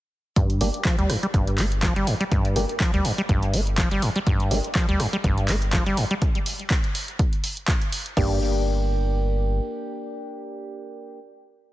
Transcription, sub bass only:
0, 0, Header, 1, 2, 480
1, 0, Start_track
1, 0, Tempo, 487805
1, 359, Time_signature, 4, 2, 24, 8
1, 11536, End_track
2, 0, Start_track
2, 0, Title_t, "Sub bass"
2, 0, Program_c, 0, 38
2, 599, Note_on_c, 0, 31, 95
2, 685, Note_off_c, 0, 31, 0
2, 970, Note_on_c, 0, 38, 89
2, 1041, Note_off_c, 0, 38, 0
2, 1318, Note_on_c, 0, 31, 95
2, 1483, Note_off_c, 0, 31, 0
2, 1558, Note_on_c, 0, 31, 97
2, 1857, Note_off_c, 0, 31, 0
2, 1929, Note_on_c, 0, 31, 98
2, 2001, Note_off_c, 0, 31, 0
2, 2518, Note_on_c, 0, 31, 92
2, 2604, Note_off_c, 0, 31, 0
2, 2892, Note_on_c, 0, 38, 91
2, 2962, Note_off_c, 0, 38, 0
2, 3239, Note_on_c, 0, 31, 96
2, 3403, Note_off_c, 0, 31, 0
2, 3479, Note_on_c, 0, 31, 100
2, 3777, Note_off_c, 0, 31, 0
2, 3850, Note_on_c, 0, 31, 101
2, 3921, Note_off_c, 0, 31, 0
2, 4438, Note_on_c, 0, 31, 97
2, 4524, Note_off_c, 0, 31, 0
2, 4810, Note_on_c, 0, 38, 87
2, 4881, Note_off_c, 0, 38, 0
2, 5158, Note_on_c, 0, 31, 96
2, 5323, Note_off_c, 0, 31, 0
2, 5399, Note_on_c, 0, 31, 95
2, 5697, Note_off_c, 0, 31, 0
2, 5770, Note_on_c, 0, 31, 97
2, 5841, Note_off_c, 0, 31, 0
2, 8039, Note_on_c, 0, 31, 101
2, 9440, Note_off_c, 0, 31, 0
2, 11536, End_track
0, 0, End_of_file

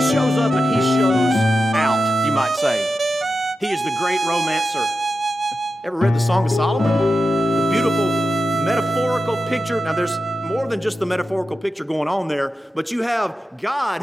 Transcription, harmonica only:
0, 0, Header, 1, 2, 480
1, 0, Start_track
1, 0, Tempo, 619835
1, 1038, Time_signature, 4, 2, 24, 8
1, 2491, Tempo, 668151
1, 3451, Tempo, 709220
1, 3931, Tempo, 767263
1, 4891, Tempo, 813008
1, 8227, End_track
2, 0, Start_track
2, 0, Title_t, "Harmonica"
2, 0, Program_c, 0, 22
2, 0, Note_on_c, 0, 76, 88
2, 80, Note_on_c, 0, 74, 87
2, 91, Note_off_c, 0, 76, 0
2, 389, Note_on_c, 0, 76, 88
2, 401, Note_off_c, 0, 74, 0
2, 856, Note_on_c, 0, 78, 95
2, 868, Note_off_c, 0, 76, 0
2, 1024, Note_on_c, 0, 79, 99
2, 1035, Note_off_c, 0, 78, 0
2, 1334, Note_off_c, 0, 79, 0
2, 1343, Note_on_c, 0, 76, 99
2, 1832, Note_on_c, 0, 75, 94
2, 1844, Note_off_c, 0, 76, 0
2, 1990, Note_off_c, 0, 75, 0
2, 1994, Note_on_c, 0, 74, 90
2, 2287, Note_off_c, 0, 74, 0
2, 2315, Note_on_c, 0, 74, 94
2, 2497, Note_on_c, 0, 78, 83
2, 2508, Note_off_c, 0, 74, 0
2, 2707, Note_off_c, 0, 78, 0
2, 2796, Note_on_c, 0, 80, 98
2, 4375, Note_off_c, 0, 80, 0
2, 4885, Note_on_c, 0, 76, 81
2, 7258, Note_off_c, 0, 76, 0
2, 8227, End_track
0, 0, End_of_file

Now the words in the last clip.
shows up and he shows out, you might say. He is the great romancer. Ever read the Song of Solomon? The beautiful metaphorical picture. Now, there's more than just the metaphorical picture going on there, but you have God